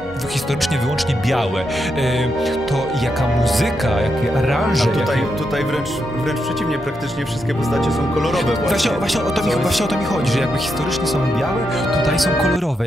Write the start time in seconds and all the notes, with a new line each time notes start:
Already playing: F#1 F#2 C#3 A#3 C#4 F#4 A#4 C#5 D#5 F#5 A#5
0.04 A#3 A#4
0.22 F1 F2 B3 C#4 G#4 B4 C#5 G#5 B5
0.40 B3
0.58 B3 C#4 B4 C#5 G#5 B5
0.77 B3
0.94 F#1 F#2 A#3 C#4 A#4 C#5 F#5 A#5
1.13 A#3
1.30 F1 F2 A#3 C#4 F#4 C#5 F#5 A#5
1.48 A#3
1.65 D#2 D#3 G3 A#3 D#4 G4 A#4 D#5 G5 A#5
1.83 D#4
2.00 G3 A#3 D#4 G4 A#4 D#5 G5 A#5
2.18 D#4
2.35 A#3 C5
2.53 D#4
2.70 G4 G5
2.88 D#4 A#4
3.06 D2 D3 G#3 B3 F4 G#4 B4 D5 F5 G#5 B5
3.24 B3
3.41 G#3 B3 F4 G#4 B4 D5 G#5 B5
3.60 B3
3.77 D#2 D#3 G3 A#3 D#4 G4 A#4 C5 D#5 G5 A#5
3.95 D#4
4.13 G4 A#4 G5 A#5
4.31 D#4 C5
4.48 D#2 D#3 G3 C#4 D#4 G4 A#4 C#5 G5 A#5 C#6
4.68 C#4
4.85 G1 G2 G3 C#4 D#4 G4 A#4 C#5 G5 C#6
5.04 C#4
5.22 G#1 G#2 D#3 C4 D#4 G#4 C5 D#5 C6
5.40 C4
5.59 C2 C3 D#3 C4 D#4 C5 D#5 C6
5.78 C4
5.89 F4
5.97 A#1 A#2 D#3 A#3 D#4 G4 A#4 D#5 A#5
6.17 A#3
6.36 D#4 C5
6.56 A#3
6.75 A#1 A#2 F3 A#3 D4 D5 F5 A#5
6.83 A#2
6.91 A#2 A#3
6.98 A#2
7.06 A#2
7.13 A#2 D4
7.20 A#2
7.28 A#2
7.33 A#2 A#3
7.43 A#2
7.53 D#2 A#2 D#3 G3 A#3 G4 A#4 D#6, tam-tam
7.64 D#4
7.73 D#3 G3 D#4 A#4
7.93 G3 A#3 G4 G5
8.03 A#5
8.12 D#3 G3 D#4 G4 A#4 D#5 G5
8.23 A#4
8.32 D2 D3 G#3 A#3 D4 F4 G#4 A#4 A#5 F6
8.42 A#3
8.52 F3 A#3 D4 G#4
8.62 G#3 G#4 A#4 G#5
8.71 D3 G3 G#3 D4 F4 G4 F5 G5
8.82 G#5
8.91 F3 A#3 D4 A#4
9.01 F3 F4 G#4 F5
9.11 D#2 D#3 G3 D#4 G4 G5 D#6
9.21 D#4
9.30 D#3 G3 A#3 G4
9.40 D#5
9.49 D#3 F3 G3 D#4 F4 F5 G5
9.59 A#5
9.69 D#3 G3 A#3 G4 D#5
9.78 A#4
9.87 D#3 G3 A#3 C4 D#4 D#5
9.97 D#4
10.07 D#3 G3 A#3 G4 A#4
10.16 F3 F4 D#5 F5
10.26 D#3 G3 A#3 D#4 D#5 G5
10.35 A#5
10.45 D#3 G3 A#3 G4 D#5
10.55 A#4
10.64 C2 C3 D#3 G3 C4 D#4 F4 C5
10.74 C4
10.84 D#3 G3 C4 G4
10.94 C5
11.04 D#3 G3 D#4 D#5
11.13 G5
11.22 D#3 G3 C4 D#4 G4 C5 D#5
11.33 G4
11.41 B1 B2 F3 G3 B3 D4 F4 G4 G5 F6
11.52 D4
11.61 F3 G3 D4 G4
11.70 F3 F4 D5 F5
11.80 D#3 F3 G3 B3 D#4 F4 G4 D#5 F5
11.90 G5
12.00 F3 G3 D4 G4 D5
12.09 D3 D4 G4 D5
12.18 C2 C3 D#3 G3 C4 D#4 G4 D#5 G6
12.29 C4
12.38 D#3 G3 C4 D#4 G4
12.48 C5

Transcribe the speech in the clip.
historycznie wyłącznie białe. To jaka muzyka, jakie aranże. A tutaj, jakie... tutaj wręcz, wręcz przeciwnie, praktycznie wszystkie postacie są kolorowe właśnie. Właśnie, właśnie, o, to mi, jest... właśnie o to mi chodzi, że mhm. jakby historycznie są białe, tutaj są kolorowe.